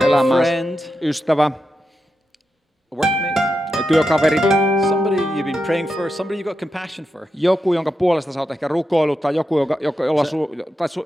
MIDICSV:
0, 0, Header, 1, 2, 480
1, 0, Start_track
1, 0, Tempo, 753769
1, 24, Time_signature, 4, 2, 24, 8
1, 1463, Tempo, 723764
1, 4343, Tempo, 803213
1, 5892, End_track
2, 0, Start_track
2, 0, Title_t, "Guzheng"
2, 0, Program_c, 0, 107
2, 0, Note_on_c, 0, 48, 39
2, 0, Note_on_c, 0, 70, 52
2, 0, Note_on_c, 0, 75, 44
2, 0, Note_on_c, 0, 77, 32
2, 0, Note_on_c, 0, 79, 30
2, 5, Note_on_c, 0, 72, 57
2, 177, Note_off_c, 0, 79, 0
2, 262, Note_off_c, 0, 48, 0
2, 277, Note_off_c, 0, 77, 0
2, 649, Note_off_c, 0, 70, 0
2, 1097, Note_off_c, 0, 75, 0
2, 1266, Note_off_c, 0, 72, 0
2, 1946, Note_on_c, 0, 79, 92
2, 2169, Note_on_c, 0, 77, 68
2, 2415, Note_on_c, 0, 75, 68
2, 2543, Note_off_c, 0, 77, 0
2, 2546, Note_on_c, 0, 77, 65
2, 2601, Note_off_c, 0, 77, 0
2, 2603, Note_on_c, 0, 77, 53
2, 2634, Note_off_c, 0, 77, 0
2, 2637, Note_on_c, 0, 77, 61
2, 2707, Note_off_c, 0, 77, 0
2, 2710, Note_on_c, 0, 77, 51
2, 2746, Note_off_c, 0, 77, 0
2, 2748, Note_on_c, 0, 77, 63
2, 2777, Note_off_c, 0, 77, 0
2, 2780, Note_on_c, 0, 77, 55
2, 2833, Note_off_c, 0, 77, 0
2, 2836, Note_on_c, 0, 77, 60
2, 2874, Note_on_c, 0, 55, 49
2, 2924, Note_off_c, 0, 79, 0
2, 2927, Note_on_c, 0, 79, 71
2, 3141, Note_on_c, 0, 63, 38
2, 3373, Note_on_c, 0, 67, 34
2, 3602, Note_off_c, 0, 75, 0
2, 3612, Note_on_c, 0, 70, 33
2, 3851, Note_on_c, 0, 75, 28
2, 3941, Note_off_c, 0, 77, 0
2, 4099, Note_off_c, 0, 63, 0
2, 4333, Note_off_c, 0, 55, 0
2, 4341, Note_off_c, 0, 67, 0
2, 4569, Note_off_c, 0, 70, 0
2, 4806, Note_off_c, 0, 75, 0
2, 5296, Note_off_c, 0, 79, 0
2, 5892, End_track
0, 0, End_of_file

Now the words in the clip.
elämää, friend, ystävä, a workmate, työkaveri, somebody you've been praying for, somebody you got compassion for. joku, jonka puolesta sä oot ehkä rukoillut, tai joku, joka, joka, jolla su, tai su,